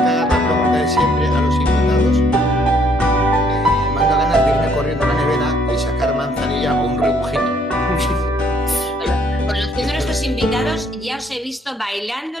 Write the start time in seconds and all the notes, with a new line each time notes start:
Already playing: B2 D4 F#4 B4 D5 F#5
0.00 B3 D4
0.22 G#5
0.29 E2 B2 F#3 B3 D4 F#4 G#4 B4 E5 A5
0.56 F#4 D5
0.63 B3 D4 F#4 B4 F#5
0.97 D2 B3 D4 F#4 B4 B5
1.31 B3 D4 F#4 B4
1.66 C#2 B2 F#3 B3 D4 F#4 B4
1.98 B3 D4 F#4 B4
2.32 B1 B3 D4 G4 B4 D5 G5
2.66 D4 G4 B4 G5
3.00 A1 B3 D4 F#4 G4 B4 D5
3.20 G4
3.32 D4 G4 B4 A5
3.65 G1 B3 D4 G4 B4 B5
4.00 D4 G4 B4 D5 G5
4.34 A1 B3 D4 G4 B4 E5
4.67 D4 G4 B4
5.00 B1 B2 F#3 B3 D4 F#4 G4 B4 D5
5.04 D5
5.22 F#4
5.34 B3 D4 F#4 B4
5.68 B3 D4 F#4 B4 D5
6.01 B3 D4 F#4 B4 E5
6.36 F#1 B2 F#3 B3 D4 F#4 B4
6.68 D4 F#4 B4 F#5
6.72 B3
7.02 B3 D4 F#4 E5
7.06 B4
7.36 D4 F#4 B4 D5
7.40 B3
7.71 B1 B3 D4 F#4 G4 B4 D5
7.91 G4
8.05 D4 G4 B4
8.39 B3 D4 G4 B4
8.72 D4 G4 B4
9.06 C#2 B3 D4 G4 B4
9.39 D4 G4 B4
9.73 B1 B3 D4 G4 B4
10.06 D4 G4 B4
10.40 A1 A2 A3 C#4 E4 A4